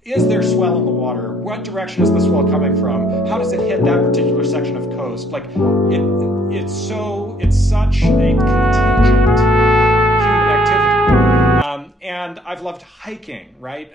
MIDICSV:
0, 0, Header, 1, 4, 480
1, 0, Start_track
1, 0, Key_signature, 3, "minor"
1, 0, Tempo, 910470
1, 81, Time_signature, 4, 2, 24, 8
1, 6124, End_track
2, 0, Start_track
2, 0, Title_t, "Trumpet"
2, 0, Program_c, 0, 56
2, 4422, Note_on_c, 0, 66, 78
2, 4873, Note_off_c, 0, 66, 0
2, 4886, Note_on_c, 0, 69, 93
2, 5381, Note_on_c, 0, 68, 84
2, 5389, Note_off_c, 0, 69, 0
2, 5872, Note_on_c, 0, 66, 79
2, 5879, Note_off_c, 0, 68, 0
2, 6124, Note_off_c, 0, 66, 0
2, 6124, End_track
3, 0, Start_track
3, 0, Title_t, "Grand piano"
3, 0, Program_c, 1, 0
3, 79, Note_on_c, 1, 47, 41
3, 86, Note_on_c, 1, 54, 38
3, 95, Note_on_c, 1, 57, 35
3, 99, Note_on_c, 1, 62, 34
3, 107, Note_on_c, 1, 73, 45
3, 176, Control_c, 1, 64, 127
3, 1040, Note_off_c, 1, 54, 0
3, 1040, Note_on_c, 1, 42, 46
3, 1043, Note_off_c, 1, 47, 0
3, 1046, Note_off_c, 1, 57, 0
3, 1048, Note_on_c, 1, 54, 44
3, 1051, Control_c, 1, 64, 0
3, 1053, Note_off_c, 1, 62, 0
3, 1054, Note_on_c, 1, 57, 44
3, 1057, Note_off_c, 1, 73, 0
3, 1058, Note_on_c, 1, 64, 42
3, 1063, Note_on_c, 1, 68, 52
3, 1129, Control_c, 1, 64, 127
3, 1532, Note_on_c, 1, 76, 37
3, 1648, Note_on_c, 1, 73, 42
3, 1756, Note_off_c, 1, 76, 0
3, 1771, Note_on_c, 1, 71, 38
3, 1854, Note_off_c, 1, 73, 0
3, 1890, Note_on_c, 1, 69, 41
3, 1914, Note_off_c, 1, 71, 0
3, 1994, Note_off_c, 1, 54, 0
3, 1995, Note_on_c, 1, 47, 39
3, 2000, Note_off_c, 1, 42, 0
3, 2002, Note_on_c, 1, 54, 36
3, 2007, Note_off_c, 1, 57, 0
3, 2008, Control_c, 1, 64, 0
3, 2009, Note_off_c, 1, 64, 0
3, 2011, Note_off_c, 1, 68, 0
3, 2012, Note_on_c, 1, 61, 40
3, 2014, Note_off_c, 1, 69, 0
3, 2020, Note_on_c, 1, 62, 38
3, 2022, Note_on_c, 1, 69, 48
3, 2089, Control_c, 1, 64, 127
3, 2928, Note_on_c, 1, 43, 45
3, 2947, Note_on_c, 1, 55, 42
3, 2956, Note_off_c, 1, 47, 0
3, 2959, Note_off_c, 1, 54, 0
3, 2961, Note_on_c, 1, 59, 43
3, 2964, Note_off_c, 1, 61, 0
3, 2965, Control_c, 1, 64, 0
3, 2968, Note_off_c, 1, 62, 0
3, 2969, Note_off_c, 1, 69, 0
3, 2976, Note_on_c, 1, 65, 41
3, 2985, Note_on_c, 1, 69, 50
3, 3063, Control_c, 1, 64, 127
3, 3906, Note_off_c, 1, 43, 0
3, 3915, Note_off_c, 1, 55, 0
3, 3922, Note_off_c, 1, 59, 0
3, 3927, Control_c, 1, 64, 0
3, 3929, Note_off_c, 1, 65, 0
3, 3934, Note_off_c, 1, 69, 0
3, 4029, Control_c, 1, 64, 127
3, 4227, Note_on_c, 1, 52, 45
3, 4239, Note_on_c, 1, 57, 39
3, 4257, Note_on_c, 1, 59, 37
3, 4268, Note_on_c, 1, 61, 39
3, 4283, Note_on_c, 1, 71, 43
3, 4729, Note_off_c, 1, 57, 0
3, 4737, Note_on_c, 1, 57, 35
3, 4739, Note_off_c, 1, 59, 0
3, 4747, Note_on_c, 1, 59, 33
3, 4756, Note_on_c, 1, 66, 43
3, 5827, Note_off_c, 1, 52, 0
3, 5830, Note_off_c, 1, 57, 0
3, 5835, Note_on_c, 1, 52, 49
3, 5838, Note_on_c, 1, 57, 43
3, 5842, Note_off_c, 1, 59, 0
3, 5850, Note_on_c, 1, 59, 42
3, 5852, Control_c, 1, 64, 0
3, 5854, Note_off_c, 1, 61, 0
3, 5856, Note_on_c, 1, 60, 41
3, 5857, Note_off_c, 1, 66, 0
3, 5857, Note_on_c, 1, 55, 55
3, 5861, Note_off_c, 1, 71, 0
3, 5930, Control_c, 1, 64, 127
3, 6124, Note_off_c, 1, 52, 0
3, 6124, Note_off_c, 1, 55, 0
3, 6124, Note_off_c, 1, 57, 0
3, 6124, Note_off_c, 1, 59, 0
3, 6124, Note_off_c, 1, 60, 0
3, 6124, End_track
4, 0, Start_track
4, 0, Title_t, "Upright bass"
4, 0, Program_c, 2, 32
4, 3918, Note_on_c, 2, 30, 67
4, 4709, Note_off_c, 2, 30, 0
4, 4730, Note_on_c, 2, 31, 56
4, 4872, Note_off_c, 2, 31, 0
4, 4885, Note_on_c, 2, 33, 64
4, 5824, Note_off_c, 2, 33, 0
4, 5844, Note_on_c, 2, 33, 70
4, 6124, Note_off_c, 2, 33, 0
4, 6124, End_track
0, 0, End_of_file